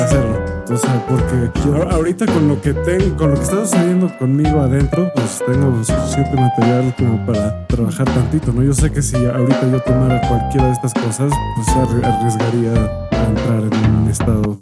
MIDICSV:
0, 0, Header, 1, 5, 480
1, 0, Start_track
1, 0, Tempo, 722892
1, 71, Time_signature, 4, 2, 24, 8
1, 9599, End_track
2, 0, Start_track
2, 0, Title_t, "Grand piano"
2, 0, Program_c, 0, 0
2, 0, Note_on_c, 0, 75, 96
2, 66, Note_off_c, 0, 75, 0
2, 69, Note_on_c, 0, 54, 57
2, 74, Note_on_c, 0, 55, 53
2, 76, Note_on_c, 0, 73, 102
2, 77, Note_on_c, 0, 62, 65
2, 218, Note_off_c, 0, 73, 0
2, 228, Note_on_c, 0, 71, 80
2, 451, Note_off_c, 0, 71, 0
2, 471, Note_on_c, 0, 69, 84
2, 553, Note_on_c, 0, 67, 80
2, 556, Note_off_c, 0, 69, 0
2, 712, Note_off_c, 0, 67, 0
2, 714, Note_on_c, 0, 69, 81
2, 798, Note_off_c, 0, 69, 0
2, 802, Note_on_c, 0, 71, 71
2, 1004, Note_off_c, 0, 54, 0
2, 1006, Note_off_c, 0, 55, 0
2, 1008, Note_off_c, 0, 62, 0
2, 1020, Note_off_c, 0, 71, 0
2, 1031, Note_on_c, 0, 53, 52
2, 1035, Note_on_c, 0, 55, 47
2, 1038, Note_on_c, 0, 61, 56
2, 1377, Note_off_c, 0, 53, 0
2, 1379, Note_off_c, 0, 55, 0
2, 1381, Note_off_c, 0, 61, 0
2, 1515, Note_on_c, 0, 70, 78
2, 1833, Note_on_c, 0, 71, 77
2, 1842, Note_off_c, 0, 70, 0
2, 2155, Note_on_c, 0, 73, 78
2, 2161, Note_off_c, 0, 71, 0
2, 2228, Note_on_c, 0, 52, 58
2, 2232, Note_on_c, 0, 54, 55
2, 2237, Note_on_c, 0, 59, 66
2, 2314, Note_on_c, 0, 74, 84
2, 2318, Note_off_c, 0, 73, 0
2, 2471, Note_on_c, 0, 76, 93
2, 2477, Note_off_c, 0, 74, 0
2, 2575, Note_off_c, 0, 52, 0
2, 2578, Note_off_c, 0, 54, 0
2, 2580, Note_off_c, 0, 59, 0
2, 2954, Note_on_c, 0, 78, 90
2, 2965, Note_off_c, 0, 76, 0
2, 3270, Note_on_c, 0, 74, 90
2, 3282, Note_off_c, 0, 78, 0
2, 3588, Note_on_c, 0, 71, 96
2, 3600, Note_off_c, 0, 74, 0
2, 3906, Note_on_c, 0, 49, 60
2, 3909, Note_on_c, 0, 53, 54
2, 3912, Note_on_c, 0, 55, 55
2, 3912, Note_on_c, 0, 75, 104
2, 3914, Note_on_c, 0, 60, 67
2, 3919, Note_off_c, 0, 71, 0
2, 4071, Note_on_c, 0, 77, 88
2, 4076, Note_off_c, 0, 75, 0
2, 4233, Note_on_c, 0, 79, 105
2, 4236, Note_off_c, 0, 77, 0
2, 4254, Note_off_c, 0, 49, 0
2, 4256, Note_off_c, 0, 53, 0
2, 4258, Note_off_c, 0, 55, 0
2, 4259, Note_off_c, 0, 60, 0
2, 4392, Note_on_c, 0, 77, 103
2, 4397, Note_off_c, 0, 79, 0
2, 4845, Note_off_c, 0, 77, 0
2, 4872, Note_on_c, 0, 75, 80
2, 5565, Note_off_c, 0, 75, 0
2, 6071, Note_on_c, 0, 74, 85
2, 6222, Note_on_c, 0, 72, 73
2, 6231, Note_off_c, 0, 74, 0
2, 6303, Note_off_c, 0, 72, 0
2, 6309, Note_on_c, 0, 75, 86
2, 6462, Note_on_c, 0, 74, 84
2, 6470, Note_off_c, 0, 75, 0
2, 6546, Note_on_c, 0, 55, 61
2, 6550, Note_on_c, 0, 75, 95
2, 6551, Note_off_c, 0, 74, 0
2, 6551, Note_on_c, 0, 58, 54
2, 6555, Note_on_c, 0, 60, 62
2, 6707, Note_on_c, 0, 77, 100
2, 6710, Note_off_c, 0, 75, 0
2, 6785, Note_off_c, 0, 77, 0
2, 6793, Note_on_c, 0, 79, 95
2, 7033, Note_on_c, 0, 80, 105
2, 7039, Note_off_c, 0, 79, 0
2, 7242, Note_off_c, 0, 55, 0
2, 7245, Note_off_c, 0, 58, 0
2, 7246, Note_off_c, 0, 60, 0
2, 7514, Note_on_c, 0, 82, 103
2, 7526, Note_off_c, 0, 80, 0
2, 7751, Note_on_c, 0, 53, 61
2, 7754, Note_on_c, 0, 57, 57
2, 7756, Note_on_c, 0, 58, 55
2, 7756, Note_on_c, 0, 81, 118
2, 7758, Note_on_c, 0, 60, 72
2, 7760, Note_off_c, 0, 82, 0
2, 7977, Note_off_c, 0, 81, 0
2, 7991, Note_on_c, 0, 79, 111
2, 8445, Note_off_c, 0, 53, 0
2, 8446, Note_off_c, 0, 57, 0
2, 8447, Note_off_c, 0, 58, 0
2, 8448, Note_off_c, 0, 60, 0
2, 8472, Note_on_c, 0, 74, 89
2, 8485, Note_off_c, 0, 79, 0
2, 8695, Note_off_c, 0, 74, 0
2, 8706, Note_on_c, 0, 64, 55
2, 8711, Note_on_c, 0, 56, 51
2, 8713, Note_on_c, 0, 58, 61
2, 8713, Note_on_c, 0, 76, 82
2, 8870, Note_on_c, 0, 72, 72
2, 8872, Note_off_c, 0, 76, 0
2, 9092, Note_off_c, 0, 72, 0
2, 9402, Note_off_c, 0, 64, 0
2, 9404, Note_off_c, 0, 56, 0
2, 9405, Note_off_c, 0, 58, 0
2, 9599, End_track
3, 0, Start_track
3, 0, Title_t, "Fretless electric bass"
3, 0, Program_c, 1, 35
3, 73, Note_on_c, 1, 28, 108
3, 379, Note_off_c, 1, 28, 0
3, 791, Note_on_c, 1, 40, 95
3, 977, Note_off_c, 1, 40, 0
3, 1032, Note_on_c, 1, 39, 110
3, 1218, Note_off_c, 1, 39, 0
3, 1517, Note_on_c, 1, 43, 96
3, 1701, Note_off_c, 1, 43, 0
3, 1755, Note_on_c, 1, 39, 74
3, 1940, Note_off_c, 1, 39, 0
3, 1993, Note_on_c, 1, 38, 105
3, 2299, Note_off_c, 1, 38, 0
3, 2954, Note_on_c, 1, 40, 98
3, 3140, Note_off_c, 1, 40, 0
3, 3679, Note_on_c, 1, 42, 89
3, 3796, Note_off_c, 1, 42, 0
3, 3914, Note_on_c, 1, 39, 105
3, 4220, Note_off_c, 1, 39, 0
3, 4640, Note_on_c, 1, 43, 91
3, 4873, Note_off_c, 1, 43, 0
3, 4873, Note_on_c, 1, 41, 101
3, 5059, Note_off_c, 1, 41, 0
3, 5358, Note_on_c, 1, 39, 92
3, 5542, Note_off_c, 1, 39, 0
3, 5594, Note_on_c, 1, 33, 93
3, 5780, Note_off_c, 1, 33, 0
3, 5834, Note_on_c, 1, 32, 105
3, 6140, Note_off_c, 1, 32, 0
3, 6554, Note_on_c, 1, 34, 92
3, 6740, Note_off_c, 1, 34, 0
3, 6792, Note_on_c, 1, 36, 96
3, 6978, Note_off_c, 1, 36, 0
3, 7515, Note_on_c, 1, 32, 99
3, 7634, Note_off_c, 1, 32, 0
3, 7753, Note_on_c, 1, 31, 103
3, 8059, Note_off_c, 1, 31, 0
3, 8470, Note_on_c, 1, 29, 90
3, 8657, Note_off_c, 1, 29, 0
3, 8713, Note_on_c, 1, 36, 112
3, 8899, Note_off_c, 1, 36, 0
3, 9193, Note_on_c, 1, 39, 101
3, 9379, Note_off_c, 1, 39, 0
3, 9436, Note_on_c, 1, 30, 94
3, 9599, Note_off_c, 1, 30, 0
3, 9599, End_track
4, 0, Start_track
4, 0, Title_t, "Muted fretless electric bass strokes"
4, 709, Note_on_c, 9, 29, 46
4, 775, Note_off_c, 9, 29, 0
4, 4551, Note_on_c, 9, 29, 47
4, 4617, Note_off_c, 9, 29, 0
4, 6473, Note_on_c, 9, 29, 48
4, 6539, Note_off_c, 9, 29, 0
4, 8395, Note_on_c, 9, 29, 47
4, 8462, Note_off_c, 9, 29, 0
4, 9599, End_track
5, 0, Start_track
5, 0, Title_t, "Drums"
5, 70, Note_on_c, 9, 42, 88
5, 71, Note_on_c, 9, 36, 108
5, 136, Note_off_c, 9, 42, 0
5, 138, Note_off_c, 9, 36, 0
5, 311, Note_on_c, 9, 82, 57
5, 377, Note_off_c, 9, 82, 0
5, 549, Note_on_c, 9, 42, 72
5, 554, Note_on_c, 9, 38, 124
5, 616, Note_off_c, 9, 42, 0
5, 620, Note_off_c, 9, 38, 0
5, 787, Note_on_c, 9, 82, 45
5, 788, Note_on_c, 9, 36, 92
5, 853, Note_off_c, 9, 82, 0
5, 855, Note_off_c, 9, 36, 0
5, 1031, Note_on_c, 9, 36, 70
5, 1031, Note_on_c, 9, 42, 75
5, 1098, Note_off_c, 9, 36, 0
5, 1098, Note_off_c, 9, 42, 0
5, 1269, Note_on_c, 9, 42, 58
5, 1269, Note_on_c, 9, 82, 58
5, 1271, Note_on_c, 9, 36, 99
5, 1336, Note_off_c, 9, 42, 0
5, 1336, Note_off_c, 9, 82, 0
5, 1337, Note_off_c, 9, 36, 0
5, 1507, Note_on_c, 9, 42, 69
5, 1513, Note_on_c, 9, 38, 100
5, 1574, Note_off_c, 9, 42, 0
5, 1579, Note_off_c, 9, 38, 0
5, 1750, Note_on_c, 9, 82, 55
5, 1816, Note_off_c, 9, 82, 0
5, 1988, Note_on_c, 9, 42, 88
5, 1991, Note_on_c, 9, 36, 110
5, 2054, Note_off_c, 9, 42, 0
5, 2057, Note_off_c, 9, 36, 0
5, 2229, Note_on_c, 9, 82, 61
5, 2296, Note_off_c, 9, 82, 0
5, 2471, Note_on_c, 9, 42, 71
5, 2475, Note_on_c, 9, 38, 113
5, 2537, Note_off_c, 9, 42, 0
5, 2542, Note_off_c, 9, 38, 0
5, 2710, Note_on_c, 9, 82, 48
5, 2776, Note_off_c, 9, 82, 0
5, 2952, Note_on_c, 9, 36, 77
5, 2953, Note_on_c, 9, 42, 79
5, 3018, Note_off_c, 9, 36, 0
5, 3019, Note_off_c, 9, 42, 0
5, 3188, Note_on_c, 9, 82, 62
5, 3190, Note_on_c, 9, 36, 92
5, 3254, Note_off_c, 9, 82, 0
5, 3257, Note_off_c, 9, 36, 0
5, 3429, Note_on_c, 9, 42, 76
5, 3435, Note_on_c, 9, 38, 111
5, 3496, Note_off_c, 9, 42, 0
5, 3502, Note_off_c, 9, 38, 0
5, 3671, Note_on_c, 9, 82, 53
5, 3737, Note_off_c, 9, 82, 0
5, 3910, Note_on_c, 9, 42, 84
5, 3912, Note_on_c, 9, 36, 120
5, 3976, Note_off_c, 9, 42, 0
5, 3978, Note_off_c, 9, 36, 0
5, 4152, Note_on_c, 9, 82, 59
5, 4218, Note_off_c, 9, 82, 0
5, 4392, Note_on_c, 9, 42, 74
5, 4397, Note_on_c, 9, 38, 116
5, 4459, Note_off_c, 9, 42, 0
5, 4463, Note_off_c, 9, 38, 0
5, 4632, Note_on_c, 9, 82, 51
5, 4698, Note_off_c, 9, 82, 0
5, 4874, Note_on_c, 9, 42, 82
5, 4940, Note_off_c, 9, 42, 0
5, 5111, Note_on_c, 9, 42, 62
5, 5111, Note_on_c, 9, 82, 61
5, 5112, Note_on_c, 9, 36, 100
5, 5177, Note_off_c, 9, 42, 0
5, 5177, Note_off_c, 9, 82, 0
5, 5178, Note_off_c, 9, 36, 0
5, 5352, Note_on_c, 9, 42, 76
5, 5357, Note_on_c, 9, 38, 110
5, 5418, Note_off_c, 9, 42, 0
5, 5424, Note_off_c, 9, 38, 0
5, 5593, Note_on_c, 9, 82, 55
5, 5659, Note_off_c, 9, 82, 0
5, 5831, Note_on_c, 9, 42, 83
5, 5832, Note_on_c, 9, 36, 111
5, 5898, Note_off_c, 9, 36, 0
5, 5898, Note_off_c, 9, 42, 0
5, 6071, Note_on_c, 9, 42, 62
5, 6071, Note_on_c, 9, 82, 58
5, 6137, Note_off_c, 9, 42, 0
5, 6137, Note_off_c, 9, 82, 0
5, 6310, Note_on_c, 9, 42, 76
5, 6314, Note_on_c, 9, 38, 121
5, 6376, Note_off_c, 9, 42, 0
5, 6381, Note_off_c, 9, 38, 0
5, 6548, Note_on_c, 9, 82, 50
5, 6614, Note_off_c, 9, 82, 0
5, 6791, Note_on_c, 9, 36, 71
5, 6791, Note_on_c, 9, 42, 80
5, 6858, Note_off_c, 9, 36, 0
5, 6858, Note_off_c, 9, 42, 0
5, 7030, Note_on_c, 9, 82, 62
5, 7031, Note_on_c, 9, 36, 94
5, 7096, Note_off_c, 9, 82, 0
5, 7098, Note_off_c, 9, 36, 0
5, 7270, Note_on_c, 9, 42, 78
5, 7276, Note_on_c, 9, 38, 103
5, 7337, Note_off_c, 9, 42, 0
5, 7343, Note_off_c, 9, 38, 0
5, 7512, Note_on_c, 9, 82, 55
5, 7579, Note_off_c, 9, 82, 0
5, 7752, Note_on_c, 9, 36, 118
5, 7752, Note_on_c, 9, 42, 90
5, 7818, Note_off_c, 9, 36, 0
5, 7819, Note_off_c, 9, 42, 0
5, 7991, Note_on_c, 9, 82, 59
5, 8057, Note_off_c, 9, 82, 0
5, 8230, Note_on_c, 9, 42, 75
5, 8234, Note_on_c, 9, 38, 127
5, 8296, Note_off_c, 9, 42, 0
5, 8301, Note_off_c, 9, 38, 0
5, 8469, Note_on_c, 9, 36, 92
5, 8469, Note_on_c, 9, 82, 49
5, 8536, Note_off_c, 9, 36, 0
5, 8536, Note_off_c, 9, 82, 0
5, 8713, Note_on_c, 9, 36, 80
5, 8715, Note_on_c, 9, 38, 58
5, 8779, Note_off_c, 9, 36, 0
5, 8781, Note_off_c, 9, 38, 0
5, 8872, Note_on_c, 9, 38, 50
5, 8938, Note_off_c, 9, 38, 0
5, 9109, Note_on_c, 9, 38, 68
5, 9176, Note_off_c, 9, 38, 0
5, 9189, Note_on_c, 9, 45, 88
5, 9255, Note_off_c, 9, 45, 0
5, 9430, Note_on_c, 9, 43, 100
5, 9496, Note_off_c, 9, 43, 0
5, 9599, End_track
0, 0, End_of_file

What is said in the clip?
hacerlo. O sea, porque Yo- ahor- ahorita con lo que tengo, con lo que está sucediendo conmigo adentro, pues tengo suficiente material como para trabajar tantito, ¿no? Yo sé que si ahorita yo tomara cualquiera de estas cosas, pues arri- arriesgaría a entrar en un estado